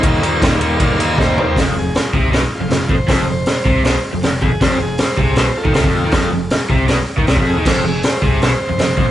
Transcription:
<<
  \new Staff \with { instrumentName = "Transistor combo organ" } { \time 4/4 \key ees \lydian \tempo 4 = 158 r2 f''8 ees''8 c''8 <g' c''>8 | r8 aes'8 f'8 ees'4 f'8 <e' f'>8 <b' c''>8~ | <b' c''>8 c''2 r4 <g' aes'>8 | c''8 <g' aes'>8 c''8 <g' aes'>8 c''8 <f' a'>4.~ |
<f' a'>8 r2. <g' aes'>8 | c''8 <g' aes'>8 c''8 <g' aes'>8 c''8 c''4. | }
  \new Staff \with { instrumentName = "Overdriven electric guitar" } { \clef bass \time 4/4 \key ees \lydian <ees g bes ees'>8 <ees g bes ees'>8 <ees g bes ees'>8 <ees g bes ees'>8 <ees g bes ees'>8 <ees g bes ees'>8 <ees g bes ees'>8 <ees g bes ees'>8 | f,8 f,8 r8 c8 b,16 r8 f,16 f,8 f,16 r16 | f,8 f,8 r8 c8 b,16 r8 f,16 f,8 f,16 r16 | f,8 f,8 r8 c8 b,16 r8 ees16 c16 f,8 ees16 |
f,8 f,8 r8 c8 b,16 r8 ees16 c16 f,8 ees16 | f,8 f,8 r8 c8 b,16 r8 f,16 f,8 f,16 r16 | }
  \new Staff \with { instrumentName = "Picked electric bass" } { \clef bass \time 4/4 \key ees \lydian ees,4 ees,8 ees,8 ees,4 ees,4 | f,,8 f,,8 r8 c,8 b,,16 r8 f,,16 f,,8 f,,16 r16 | f,,8 f,,8 r8 c,8 b,,16 r8 f,,16 f,,8 f,,16 r16 | f,,8 f,,8 r8 c,8 b,,16 r8 ees,16 c,16 f,,8 ees,16 |
f,,8 f,,8 r8 c,8 b,,16 r8 ees,16 c,16 f,,8 ees,16 | f,,8 f,,8 r8 c,8 b,,16 r8 f,,16 f,,8 f,,16 r16 | }
  \new DrumStaff \with { instrumentName = "Drums" } \drummode { \time 4/4 <bd cymr>8 cymr8 <bd cymr sn>8 cymr8 <bd cymr>8 cymr8 <bd sn>8 tomfh8 | <hho bd sn>4 <hho sn>8 bd8 <hho sn>4 <hho sn>8 bd8 | <hho bd sn>4 <hho sn>8 bd8 <hho sn>4 <hho sn>8 bd8 | <hho bd sn>4 <hho sn>8 bd8 <hho sn>8. bd16 <hho sn>16 bd8. |
<hho bd sn>4 <hho sn>8 bd8 <hho sn>8. bd16 <hho sn>16 bd8. | <cymc bd sn>4 <hho sn>8 bd8 <hho sn>4 <hho sn>8 bd8 | }
>>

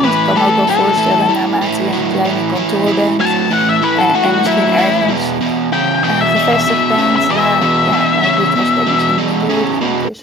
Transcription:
<<
  \new Staff \with { instrumentName = "Lead electric guitar" } { \time 4/4 \key a \lydian \tempo 4 = 95 b'8 a'8 a'4 r2 | r4 a''8 fis''16 e''16 b'16 a'16 fis'8 e'4 | r4 g''8 g''16 e''8 e''4 e''16 e''8~ | e''2~ e''8 r4. | }
  \new Staff \with { instrumentName = "Overdriven electric guitar" } { \clef bass \time 4/4 \key a \lydian <a, e>8 <a, e>8 <a, fis>8 <a, e>8 <a, e>8 <a, e>8 <a, fis>8 <a, e>8 | <a, e>8 <a, e>8 <a, fis>8 <a, e>8 <a, e>8 <a, e>8 <a, fis>8 <a, e>8 | <e, b,>8 <e, b,>8 <e, cis>8 <e, b,>8 <e, b,>8 <e, b,>8 <e, cis>8 <e, b,>8 | <e, b,>8 <e, b,>8 <e, cis>8 <e, b,>8 <e, b,>8 <e, b,>8 <e, cis>8 <e, b,>8 | }
>>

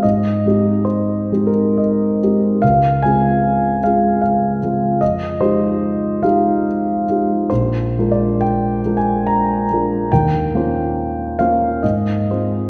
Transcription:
\new Staff \with { instrumentName = "Grand piano" } { \time 3/4 \key aes \major \tempo 4 = 71 << { ees''4 \tuplet 3/2 { c''4 bes'8 } ees''4 | f''8 aes''4 f''8 f''4 | ees''8 c''4 f''8 r4 | \tuplet 3/2 { c''4 d''8 g''4 aes''8 } bes''4 |
g''4. f''8 ees''4 | } \\ { aes,8 <aes c' ees' g'>4 <aes c' ees' g'>4 <aes c' ees' g'>8 | des,8 <aes c' f' aes'>4 <aes c' f' aes'>4 <aes c' f' aes'>8 | f,8 <aes ees' f' g'>4 <aes ees' f' g'>4 <aes ees' f' g'>8 | bes,,8 <aes d' f' bes'>4 <aes d' f' bes'>4 <aes d' f' bes'>8 |
ees,8 <bes des' f' c''>4 <bes des' f' c''>8 aes,8 <aes c' f' c''>8 | } >> }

